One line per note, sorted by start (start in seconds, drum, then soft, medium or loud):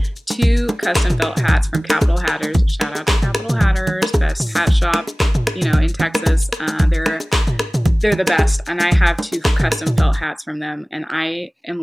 0.04 shaker medium
0.16 shaker medium
0.30 low bongo medium
0.30 shaker loud
0.42 kick loud
0.42 low conga medium
0.42 shaker medium
0.57 shaker medium
0.69 low bongo medium
0.69 shaker medium
0.83 high bongo medium
0.83 shaker medium
0.95 finger snap medium
0.95 kick medium
0.95 cross-stick loud
0.95 clap loud
0.95 high bongo medium
0.95 shaker medium
1.10 mid tom loud
1.10 shaker medium
1.22 finger snap medium
1.22 cross-stick loud
1.22 high bongo medium
1.22 shaker medium
1.37 mid tom loud
1.37 shaker loud
1.48 kick loud
1.48 low conga medium
1.48 shaker medium
1.63 shaker medium
1.75 low bongo medium
1.75 low conga medium
1.75 shaker medium
1.90 finger snap medium
1.90 cross-stick loud
1.90 low bongo medium
1.90 shaker medium
2.01 kick loud
2.01 high bongo medium
2.01 shaker medium
2.17 shaker medium
2.28 finger snap medium
2.28 cross-stick medium
2.28 shaker medium
2.43 low bongo medium
2.43 shaker loud
2.54 kick loud
2.54 low conga medium
2.54 shaker medium
2.69 shaker medium
2.81 finger snap medium
2.81 cross-stick medium
2.81 low bongo medium
2.81 shaker medium
2.95 high bongo medium
2.95 shaker medium
3.07 finger snap medium
3.07 kick loud
3.07 cross-stick loud
3.07 clap loud
3.07 high bongo medium
3.07 shaker medium
3.22 mid tom loud
3.22 shaker medium
3.35 finger snap medium
3.35 cross-stick loud
3.35 high bongo medium
3.35 shaker medium
3.49 mid tom loud
3.49 shaker loud
3.61 kick loud
3.61 low conga medium
3.61 shaker medium
3.76 shaker medium
3.87 low bongo medium
3.87 low conga medium
3.87 shaker soft
4.02 finger snap medium
4.02 cross-stick loud
4.02 low bongo medium
4.02 shaker medium
4.13 kick loud
4.13 high bongo medium
4.13 shaker medium
4.29 shaker medium
4.40 mid tom medium
4.40 open hi-hat medium
4.40 shaker medium
4.55 low bongo medium
4.55 shaker loud
4.67 kick loud
4.67 low conga medium
4.67 shaker medium
4.81 shaker medium
4.93 finger snap medium
4.93 cross-stick medium
4.93 low bongo medium
4.93 shaker medium
5.07 high bongo medium
5.07 shaker medium
5.20 finger snap medium
5.20 kick medium
5.20 cross-stick loud
5.20 clap loud
5.20 high bongo medium
5.20 shaker medium
5.34 mid tom loud
5.34 shaker medium
5.47 finger snap medium
5.47 cross-stick loud
5.47 high bongo medium
5.47 shaker medium
5.62 mid tom loud
5.62 shaker medium
5.73 kick loud
5.73 low conga medium
5.73 shaker medium
5.88 shaker medium
6.00 low bongo medium
6.00 low conga medium
6.00 shaker medium
6.14 finger snap medium
6.14 cross-stick loud
6.14 low bongo medium
6.14 shaker medium
6.26 kick loud
6.26 high bongo medium
6.26 shaker medium
6.41 shaker medium
6.52 finger snap medium
6.52 cross-stick medium
6.52 shaker medium
6.68 low bongo medium
6.68 shaker loud
6.79 kick loud
6.79 low conga medium
6.79 shaker medium
6.94 shaker medium
7.06 finger snap medium
7.06 cross-stick medium
7.06 low bongo medium
7.06 shaker medium
7.20 high bongo medium
7.20 shaker medium
7.32 finger snap medium
7.32 kick medium
7.32 cross-stick loud
7.32 clap loud
7.32 high bongo medium
7.32 shaker medium
7.47 mid tom medium
7.47 shaker medium
7.59 finger snap medium
7.59 cross-stick loud
7.59 high bongo medium
7.59 shaker medium
7.74 mid tom loud
7.74 shaker medium
7.86 kick loud
7.86 low conga medium
7.86 shaker medium
8.01 shaker medium
8.12 low bongo medium
8.12 low conga medium
8.12 shaker medium
8.27 finger snap medium
8.27 cross-stick loud
8.27 low bongo medium
8.27 shaker medium
8.38 kick loud
8.38 high bongo medium
8.38 shaker medium
8.54 shaker medium
8.66 shaker medium
8.80 low bongo medium
8.80 shaker loud
8.91 kick loud
8.91 low conga medium
8.91 shaker medium
9.06 shaker medium
9.18 low bongo medium
9.18 shaker medium
9.32 high bongo medium
9.32 shaker medium
9.44 finger snap medium
9.44 kick medium
9.44 cross-stick loud
9.44 clap loud
9.44 high bongo medium
9.44 shaker medium
9.59 mid tom loud
9.59 shaker medium
9.72 finger snap medium
9.72 cross-stick loud
9.72 high bongo medium
9.72 shaker medium
9.86 mid tom loud
9.86 shaker medium
9.98 kick loud
9.98 low conga medium
9.98 shaker medium
10.13 shaker medium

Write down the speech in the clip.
two custom felt hats from Capital Hatters. Shout out to Capital Hatters, best hat shop, you know, in Texas. Uh, they're they're the best, and I have two custom felt hats from them, and I am